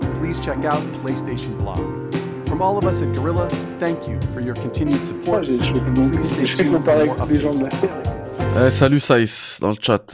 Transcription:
Already playing: F4
0.01 C2 C3 G3 D4 D#4 F4 A#4, kick, closed hi-hat
0.37 G4, closed hi-hat
0.56 C3 G3 D4 D#4 F4 A#4
0.71 snare, closed hi-hat
1.07 C3 G3 D4 D#4 F4 G4, closed hi-hat
1.28 A#1
1.43 closed hi-hat
1.60 kick
1.75 C3 G3 D4 D#4 F4 G4 A#4, kick, closed hi-hat
2.12 G4, snare, closed hi-hat
2.46 A1 C3 G3 D4 D#4 F4 A4, kick, closed hi-hat
2.82 G1 G3 F4 A4 A#4 C5, kick, closed hi-hat
3.17 D4, closed hi-hat
3.35 G3 F4 A4 A#4 D5, kick
3.50 C4, snare, closed hi-hat
3.84 G3 F4 A4 A#4 D5, closed hi-hat
4.07 F1
4.22 A1 D4, kick, closed hi-hat
4.55 G3 F4 A4 A#4 C5, closed hi-hat
4.76 kick
4.86 E4
4.91 F4, snare, closed hi-hat
5.26 A#1 F4, closed hi-hat
5.59 C2 C3 G3 D4 D#4 F4 A#4, kick, closed hi-hat
5.96 G4, closed hi-hat
6.12 C3 G3 D4 D#4 F4 A#4, kick, closed hi-hat
6.29 snare, closed hi-hat
6.64 C3 G3 D4 D#4 F4 F#4, closed hi-hat
6.73 G4
6.86 A#1
7.01 closed hi-hat
7.18 kick, snare
7.33 kick, closed hi-hat
7.53 D5 G5, closed hi-hat
7.71 C5 F5 A#5, snare, closed hi-hat
7.91 A#4 D#5 G5
8.05 A1 A4 D5 F5, kick, closed hi-hat
8.25 G4 C5
8.38 G1 G3 F4 A4 A#4 C5, kick, closed hi-hat
8.75 closed hi-hat

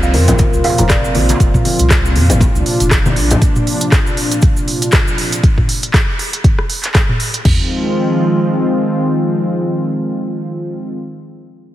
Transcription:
Already playing: C2 A#2 C3 F3 C4 F4
0.03 F5, cabasa
0.14 F2 A#4, open hi-hat, high conga
0.28 F1 A#4, closed hi-hat, djembe tone, low conga, cabasa
0.38 A#4, kick, closed hi-hat, high conga, cabasa
0.53 C2, cabasa
0.64 F5, open hi-hat, djembe tone
0.78 F1 A#5, closed hi-hat, low conga, cabasa
0.90 D5, kick, cross-stick, clap, closed hi-hat, cabasa
1.05 cabasa
1.15 A#1 F4, open hi-hat, high conga
1.29 closed hi-hat, djembe slap, high conga, cabasa
1.40 F1, kick, closed hi-hat, cabasa
1.54 kick, mid tom, cabasa
1.65 open hi-hat, high conga
1.79 C2, closed hi-hat, cabasa
1.90 kick, cross-stick, clap, closed hi-hat, cabasa
2.05 cabasa
2.16 F2, open hi-hat, high conga
2.30 F1, closed hi-hat, low conga, cabasa
2.40 D4, kick, closed hi-hat, high conga, cabasa
2.55 C2, cabasa
2.66 open hi-hat
2.80 F1, closed hi-hat, cabasa
2.91 kick, cross-stick, clap, closed hi-hat, cabasa
3.05 mid tom, high conga, cabasa
3.16 A#1, open hi-hat
3.31 closed hi-hat, low conga, cabasa
3.42 kick, closed hi-hat, cabasa
3.56 mid tom, cabasa
3.67 open hi-hat
3.81 closed hi-hat, cabasa
3.92 kick, cross-stick, clap, closed hi-hat, cabasa
4.07 cabasa
4.17 open hi-hat
4.31 closed hi-hat, cabasa
4.42 kick, closed hi-hat, cabasa
4.57 cabasa
4.68 open hi-hat
4.82 closed hi-hat, cabasa
4.92 kick, cross-stick, clap, closed hi-hat, cabasa
5.08 cabasa
5.18 open hi-hat
5.32 closed hi-hat, cabasa
5.43 kick, closed hi-hat
5.58 kick, mid tom
5.69 open hi-hat
5.83 closed hi-hat
5.94 kick, cross-stick, clap, closed hi-hat
6.19 open hi-hat
6.33 closed hi-hat
6.44 kick, closed hi-hat
6.59 cross-stick
6.70 open hi-hat
6.84 clap, closed hi-hat
6.95 kick, cross-stick, clap, closed hi-hat
7.09 mid tom
7.20 open hi-hat
7.34 closed hi-hat
7.45 D#3 F3 G#3 C4 F4, kick, floor tom, crash

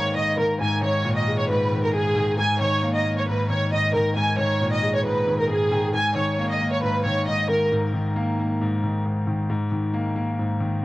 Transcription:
Already playing: G#2 D#3 A#3 C#5
0.16 G#2 D#5
0.38 D#3 A#4
0.61 G#2 G#5
0.83 D#3 C#5
1.05 A#2
1.16 D#5
1.28 G#3
1.38 C#5
1.49 G#2 B4
1.72 D#3
1.83 A#4
1.94 G#2 G#4
2.16 D#3
2.38 G#2 G#5
2.61 D#3 C#5
2.83 A#3
2.94 D#5
3.05 A#3
3.16 C#5
3.28 G#2 B4
3.49 D#3 C#5
3.72 G#2 D#5
3.94 D#3 A#4
4.16 G#2 G#5
4.38 D#3 C#5
4.61 A#2
4.72 D#5
4.83 G#3
4.94 C#5
5.05 G#2 B4
5.27 D#3
5.39 A#4
5.49 G#2 G#4
5.71 D#3
5.94 G#2 G#5
6.16 D#3 C#5
6.39 A#3
6.50 D#5
6.61 A#3
6.72 C#5
6.83 G#2 B4
7.05 D#3 C#5
7.27 G#2 D#5
7.49 D#3 A#4
7.72 G#2
7.94 D#3
8.16 A#3
8.39 A#3
8.61 G#2
8.84 D#3
9.05 G#2
9.27 D#3
9.50 G#2
9.72 D#3
9.94 A#3
10.16 A#3
10.39 G#2
10.61 D#3

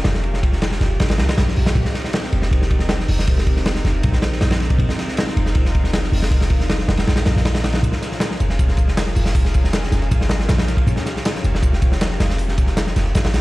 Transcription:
Already playing: C#4 F4 G4 A#4
0.04 F1, snare, ride
0.14 snare
0.24 ride
0.34 snare
0.43 kick, ride
0.53 snare
0.62 snare, ride
0.71 snare
0.81 F1, snare, ride
1.00 G#1, snare, ride
1.09 snare, ride
1.18 C#2, snare, ride
1.29 snare, ride
1.38 A#1, snare, ride
1.48 snare
1.57 A#1, open hi-hat
1.66 snare, ride
1.75 A#1 C4 D#4 A#4, kick, ride
1.85 snare
1.94 snare, ride
2.04 snare
2.13 snare, ride
2.23 snare
2.32 F1, ride
2.42 snare
2.51 kick, ride
2.62 snare
2.71 kick, ride
2.79 snare
2.89 snare, ride
3.00 snare
3.08 F1, open hi-hat
3.19 snare
3.27 kick, ride
3.38 snare
3.47 kick, ride
3.56 snare
3.66 snare, ride
3.75 snare
3.85 F1, snare, ride
4.03 A#1, kick, ride
4.12 snare
4.22 snare, ride
4.32 snare
4.41 A#1, snare, ride
4.51 snare, ride
4.60 snare, ride
4.70 kick, ride
4.79 A#1 F4, kick, ride
4.89 snare
4.98 snare, ride
5.08 snare
5.17 snare, ride
5.27 snare
5.37 F1, ride
5.46 snare
5.55 kick, ride
5.65 snare
5.75 kick, ride
5.84 snare
5.93 snare, ride
6.03 snare
6.12 F1, open hi-hat
6.22 snare
6.31 kick, ride
6.41 snare
6.50 kick, ride
6.60 snare
6.69 snare, ride
6.79 snare
6.88 F1, snare, ride
6.97 snare, ride
7.07 A#1, snare, ride
7.16 snare, ride
7.25 A#1, snare, ride
7.36 A#1, snare
7.45 snare, ride
7.55 snare, ride
7.64 snare, ride
7.73 snare, ride
7.83 A#1 C#4 G#4, kick, ride, tambourine
7.92 snare
8.02 snare, ride, tambourine
8.12 snare
8.20 snare, ride, tambourine
8.31 snare
8.40 F1, ride, tambourine
8.50 snare
8.59 kick, ride, tambourine
8.68 snare
8.77 kick, ride, tambourine
8.88 snare
8.97 snare, ride, tambourine
9.06 snare
9.15 F1, open hi-hat, tambourine
9.26 snare
9.35 kick, open hi-hat, ride
9.45 snare
9.54 kick, ride, tambourine
9.64 snare
9.73 snare, ride, tambourine
9.83 snare
9.92 F1, snare, ride, tambourine
10.02 snare
10.11 G#1, kick, ride, tambourine
10.21 snare
10.29 snare, ride, tambourine
10.40 snare
10.49 A#1, snare, ride, tambourine
10.58 snare, ride
10.68 snare, ride, tambourine
10.77 kick, ride
10.87 A#1 G4, kick, ride, tambourine
10.96 snare
11.06 snare, ride, tambourine
11.16 snare
11.25 snare, ride, tambourine
11.35 snare
11.44 F1, ride, tambourine
11.55 snare
11.63 kick, ride, tambourine
11.73 snare
11.82 kick, ride, tambourine
11.92 snare
12.01 snare, ride, tambourine
12.10 snare
12.20 F1, snare, ride, tambourine
12.30 snare
12.38 open hi-hat, ride
12.48 snare
12.58 kick, ride, tambourine
12.67 snare
12.77 snare, ride, tambourine
12.87 snare
12.96 F1, snare, ride, tambourine
13.06 snare
13.15 G#1, snare, ride, tambourine
13.24 snare, ride
13.34 C#2, snare, ride, tambourine

